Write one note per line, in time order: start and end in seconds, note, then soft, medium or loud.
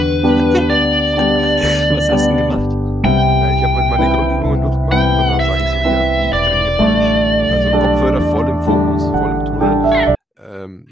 0.00 0.70 E2 medium
0.00 3.00 D3 medium
0.00 0.23 G3 soft
0.00 0.23 B3 soft
0.00 0.23 G4 soft
0.00 0.73 B4 medium
0.23 0.70 D3 soft
0.23 0.70 G3 soft
0.23 1.14 B3 soft
0.23 0.70 B3 soft
0.23 1.14 D4 soft
0.23 1.14 G4 soft
0.23 0.68 G4 medium
0.70 1.60 D2 medium
0.70 1.16 G3 soft
0.70 1.16 B3 soft
0.70 1.17 G4 soft
0.70 2.53 D5 medium
1.16 2.09 D3 medium
1.16 2.11 G3 medium
1.16 2.08 B3 soft
1.16 2.11 B3 medium
1.16 2.08 D4 soft
1.16 2.08 G4 soft
1.16 2.12 G4 medium
1.63 2.53 D2 medium
2.10 3.04 D3 soft
2.10 3.04 G3 medium
2.10 3.01 B3 soft
2.10 3.04 B3 medium
2.10 3.01 D4 soft
2.10 3.02 G4 soft
2.10 3.05 G4 medium
2.57 3.01 G1 medium
3.04 4.41 C2 medium
3.04 3.98 C3 medium
3.04 6.75 C3 medium
3.04 3.97 E3 medium
3.04 3.98 G3 medium
3.04 3.98 B3 medium
3.04 3.99 E4 medium
3.04 4.41 G5 medium
3.97 4.45 E3 medium
3.97 4.45 G3 medium
3.97 4.44 B3 soft
3.97 4.89 C4 soft
3.97 4.89 E4 soft
3.97 4.43 E4 medium
3.97 4.89 B4 soft
4.44 6.28 C2 medium
4.44 4.91 G3 soft
4.44 4.91 B3 soft
4.44 4.91 E4 soft
4.91 5.85 C3 medium
4.91 5.85 E3 medium
4.91 5.86 G3 medium
4.91 5.86 B3 medium
4.91 5.82 C4 soft
4.91 5.83 E4 soft
4.91 5.87 E4 medium
4.91 5.83 B4 soft
4.91 5.35 G5 medium
5.40 6.33 E5 medium
5.85 6.79 E3 soft
5.85 6.79 G3 soft
5.85 6.79 B3 medium
5.85 6.76 C4 soft
5.85 6.76 E4 soft
5.85 6.80 E4 soft
5.85 6.76 B4 soft
6.32 6.76 E1 medium
6.32 10.04 D5 medium
6.79 7.46 A1 medium
6.79 7.73 A2 medium
6.79 7.71 D3 medium
6.79 7.73 G3 medium
6.79 10.15 A3 medium
6.79 7.73 D4 medium
6.79 7.75 E4 medium
7.49 8.16 B1 medium
7.72 8.20 D3 medium
7.72 8.20 G3 medium
7.72 8.64 D4 soft
7.72 8.19 D4 medium
7.72 8.18 E4 medium
7.72 8.64 G4 soft
7.72 8.64 A4 soft
8.19 9.09 E2 medium
8.19 8.66 G3 soft
8.19 8.67 D4 soft
8.19 8.67 E4 soft
8.67 9.60 A2 medium
8.67 9.59 D3 medium
8.67 9.61 G3 medium
8.67 9.58 D4 soft
8.67 9.61 D4 medium
8.67 9.62 E4 medium
8.67 9.58 G4 soft
8.67 9.58 A4 soft
9.14 10.04 A1 medium
9.14 9.57 F#5 medium
9.60 10.15 D3 medium
9.60 10.15 G3 medium
9.60 10.15 D4 soft
9.60 10.15 D4 medium
9.60 10.15 E4 medium
9.60 10.15 G4 soft
9.60 10.15 A4 soft
9.60 9.83 G5 medium
9.84 10.06 E5 medium
10.07 10.15 B1 medium
10.07 10.15 D5 medium